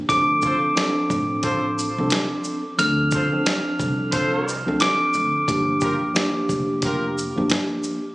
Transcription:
0.08 0.52 D2 loud
0.08 0.72 F3 medium
0.08 0.72 C4 medium
0.08 0.73 D4 medium
0.08 0.73 A4 loud
0.08 2.28 D6 loud
0.08 2.28 D7 medium
0.08 kick loud
0.08 closed hi-hat medium
0.42 0.56 F4 loud
0.42 0.56 A4 loud
0.42 0.56 C5 loud
0.42 kick medium
0.42 shaker medium
0.75 1.86 F3 medium
0.75 1.86 C4 medium
0.75 1.87 D4 medium
0.75 1.87 A4 loud
0.75 snare loud
0.75 closed hi-hat medium
1.10 1.94 A1 loud
1.10 kick medium
1.10 shaker medium
1.42 1.64 F4 medium
1.42 1.64 A4 loud
1.42 1.64 C5 loud
1.42 kick medium
1.42 closed hi-hat medium
1.79 shaker medium
1.98 2.09 C2 medium
1.98 2.59 F3 medium
1.98 2.59 C4 medium
1.98 2.60 D4 medium
1.98 2.60 A4 loud
2.10 snare loud
2.10 closed hi-hat medium
2.44 shaker soft
2.78 3.22 D2 loud
2.78 3.28 F3 medium
2.78 3.28 C4 medium
2.78 3.28 D4 medium
2.78 3.29 A4 loud
2.78 4.30 F6 loud
2.78 4.31 F7 medium
2.78 closed hi-hat medium
3.11 3.26 F4 loud
3.11 3.26 A4 loud
3.11 3.26 C5 loud
3.11 kick loud
3.11 shaker medium
3.32 4.39 F3 loud
3.32 4.40 C4 medium
3.32 4.40 D4 medium
3.32 4.40 A4 loud
3.46 snare loud
3.46 closed hi-hat medium
3.80 4.64 C2 medium
3.80 kick medium
3.80 shaker medium
4.11 4.58 F4 loud
4.11 4.58 A4 loud
4.11 4.58 C5 loud
4.11 kick medium
4.11 closed hi-hat medium
4.48 shaker medium
4.66 4.78 D2 medium
4.66 5.42 F3 medium
4.66 5.43 C4 medium
4.66 5.43 D4 medium
4.66 5.43 A4 loud
4.80 5.11 D6 loud
4.80 5.12 D7 medium
4.80 snare loud
4.80 closed hi-hat medium
5.14 5.31 D2 loud
5.14 shaker soft
5.48 5.91 G1 loud
5.48 6.11 F3 medium
5.48 6.11 A#3 medium
5.48 6.12 D4 medium
5.48 6.12 G4 loud
5.48 kick loud
5.48 closed hi-hat medium
5.80 5.94 F4 loud
5.80 5.94 G4 medium
5.80 5.94 A#4 loud
5.80 kick loud
5.80 shaker medium
6.14 7.25 F3 medium
6.14 7.26 A#3 medium
6.14 7.26 D4 medium
6.14 7.26 G4 loud
6.14 snare loud
6.14 closed hi-hat medium
6.49 7.34 F1 loud
6.49 kick medium
6.49 shaker medium
6.82 7.05 F4 medium
6.82 7.04 G4 medium
6.82 7.05 A#4 loud
6.82 kick medium
6.82 closed hi-hat medium
7.18 shaker medium
7.36 7.48 G1 medium
7.36 7.98 F3 medium
7.36 7.98 A#3 medium
7.36 7.98 D4 medium
7.36 7.99 G4 medium
7.50 snare loud
7.50 closed hi-hat medium
7.83 shaker soft

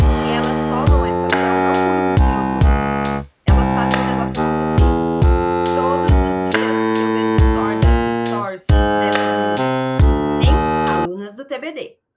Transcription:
0.00 0.83 D#2 medium
0.00 kick loud
0.00 closed hi-hat soft
0.00 crash medium
0.43 closed hi-hat soft
0.87 1.27 F2 medium
0.87 kick medium
0.87 closed hi-hat soft
1.30 2.14 F#2 loud
1.30 finger snap medium
1.30 closed hi-hat medium
1.74 closed hi-hat soft
2.17 2.57 C2 medium
2.17 kick medium
2.17 closed hi-hat soft
2.61 3.17 C#2 medium
2.61 kick loud
2.61 closed hi-hat soft
3.05 closed hi-hat soft
3.48 4.31 C2 medium
3.48 kick medium
3.48 closed hi-hat soft
3.91 finger snap medium
3.91 closed hi-hat medium
4.35 4.75 D#2 medium
4.35 closed hi-hat soft
4.78 5.18 E2 medium
4.78 kick medium
4.78 closed hi-hat soft
5.22 6.05 F2 medium
5.22 kick medium
5.22 closed hi-hat soft
5.66 closed hi-hat soft
6.08 6.48 F#2 medium
6.08 kick medium
6.08 closed hi-hat soft
6.51 7.36 A2 medium
6.51 finger snap medium
6.51 closed hi-hat medium
6.95 closed hi-hat soft
7.38 7.78 A2 medium
7.38 kick medium
7.38 closed hi-hat soft
7.82 8.39 A#2 medium
7.82 kick medium
7.82 closed hi-hat medium
8.26 closed hi-hat soft
8.69 9.53 G#2 medium
8.69 kick medium
8.69 closed hi-hat soft
9.12 finger snap medium
9.12 closed hi-hat medium
9.57 9.96 C3 medium
9.57 closed hi-hat soft
9.99 10.39 D2 medium
9.99 kick medium
9.99 closed hi-hat soft
10.43 11.05 D#2 medium
10.43 kick medium
10.43 closed hi-hat medium
10.87 closed hi-hat soft

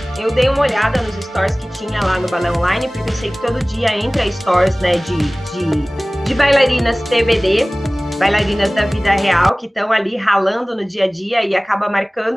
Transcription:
0.00 0.14 D2 medium
0.00 3.57 A4 medium
0.00 1.45 D5 medium
0.00 1.45 F5 medium
0.00 1.45 D6 medium
0.00 closed hi-hat soft
0.16 closed hi-hat loud
0.29 0.40 D2 medium
0.29 closed hi-hat soft
0.42 0.54 D2 loud
0.42 kick loud
0.42 closed hi-hat medium
0.56 0.67 D2 medium
0.56 closed hi-hat soft
0.69 snare medium
0.69 closed hi-hat medium
0.82 0.93 A1 medium
0.82 closed hi-hat soft
0.95 1.07 F2 loud
0.95 kick loud
0.95 snare loud
0.95 closed hi-hat medium
1.09 1.20 F2 medium
1.09 closed hi-hat soft
1.22 closed hi-hat loud
1.35 1.46 F2 medium
1.35 closed hi-hat soft
1.48 1.60 A1 loud
1.48 3.59 C5 medium
1.48 3.59 E5 medium
1.48 3.59 C6 medium
1.48 kick loud
1.48 closed hi-hat medium
1.62 1.73 A1 medium
1.62 closed hi-hat soft
1.75 closed hi-hat medium
1.88 1.99 A1 medium
1.88 closed hi-hat soft
2.02 2.13 A1 loud
2.02 kick loud
2.02 snare loud
2.02 closed hi-hat medium
2.15 2.26 A2 medium
2.15 closed hi-hat soft
2.28 closed hi-hat medium
2.41 2.53 A1 medium
2.41 closed hi-hat soft
2.55 2.66 A1 loud
2.55 kick loud
2.55 closed hi-hat medium
2.68 2.79 A1 medium
2.68 closed hi-hat soft
2.81 closed hi-hat medium
2.94 3.06 A1 medium
2.94 closed hi-hat soft
3.08 3.19 A2 loud
3.08 kick loud
3.08 snare loud
3.08 closed hi-hat medium
3.21 3.32 A1 medium
3.21 closed hi-hat soft
3.34 closed hi-hat medium
3.47 3.59 A1 medium
3.47 closed hi-hat soft
3.61 3.72 G1 loud
3.61 5.71 A#4 medium
3.61 9.49 D5 medium
3.61 5.71 G5 medium
3.61 7.82 D6 medium
3.61 kick loud
3.61 closed hi-hat medium
3.74 3.85 G1 medium
3.74 closed hi-hat soft
3.88 closed hi-hat medium
4.01 4.12 G1 medium
4.01 closed hi-hat soft
4.14 4.25 G1 loud
4.14 kick loud
4.14 snare loud
4.14 closed hi-hat medium
4.27 4.39 G1 medium
4.27 closed hi-hat soft
4.40 closed hi-hat medium
4.54 4.65 G1 medium
4.54 closed hi-hat soft
4.67 4.78 G1 loud
4.67 kick loud
4.67 closed hi-hat medium
4.80 4.92 G1 medium
4.80 closed hi-hat soft
4.94 snare medium
4.94 closed hi-hat medium
5.07 5.18 G1 medium
5.07 closed hi-hat soft
5.20 5.31 G1 loud
5.20 kick loud
5.20 snare loud
5.20 closed hi-hat medium
5.33 5.45 G1 medium
5.33 closed hi-hat soft
5.47 closed hi-hat medium
5.60 5.71 G2 medium
5.60 closed hi-hat soft
5.72 5.84 D2 loud
5.72 9.49 D3 medium
5.72 9.49 F3 medium
5.72 9.49 A3 medium
5.72 9.49 D4 medium
5.72 5.78 A4 loud
5.72 9.49 A4 loud
5.72 9.49 A4 medium
5.72 9.49 A5 medium
5.72 kick loud
5.72 closed hi-hat medium
5.87 5.98 D2 medium
5.87 closed hi-hat soft
5.98 6.75 G4 loud
5.98 open hi-hat loud
6.13 6.24 D2 medium
6.13 closed hi-hat soft
6.26 6.38 D2 medium
6.26 kick loud
6.26 snare loud
6.26 closed hi-hat medium
6.40 6.51 A1 medium
6.40 closed hi-hat soft
6.53 open hi-hat loud
6.66 6.77 D2 medium
6.66 closed hi-hat soft
6.78 6.91 D2 loud
6.78 7.33 F4 loud
6.78 kick loud
6.78 closed hi-hat medium
6.92 7.04 D2 medium
6.92 closed hi-hat soft
7.06 open hi-hat loud
7.19 7.30 D2 medium
7.19 closed hi-hat soft
7.31 7.44 A1 loud
7.31 7.87 E4 medium
7.31 kick loud
7.31 snare loud
7.31 closed hi-hat medium
7.46 7.57 D2 medium
7.46 closed hi-hat soft
7.59 open hi-hat loud
7.72 7.84 D2 medium
7.72 closed hi-hat soft
7.84 7.97 D2 loud
7.84 8.22 D4 loud
7.84 9.49 C6 medium
7.84 kick loud
7.84 closed hi-hat medium
7.99 8.10 D2 medium
7.99 closed hi-hat soft
8.12 open hi-hat loud
8.24 8.37 D2 medium
8.24 8.66 E4 medium
8.24 closed hi-hat soft
8.39 8.50 D2 loud
8.39 kick loud
8.39 snare loud
8.39 closed hi-hat medium
8.52 8.63 D2 medium
8.52 closed hi-hat soft
8.64 9.40 C4 medium
8.64 open hi-hat loud
8.78 8.90 D2 medium
8.78 closed hi-hat soft
8.92 9.03 D2 loud
8.92 kick loud
8.92 closed hi-hat medium
9.05 9.16 D2 medium
9.05 closed hi-hat soft
9.18 snare medium
9.18 open hi-hat loud
9.32 9.43 A1 medium
9.32 closed hi-hat soft
9.45 9.49 F2 loud
9.45 kick loud
9.45 snare loud
9.45 closed hi-hat medium

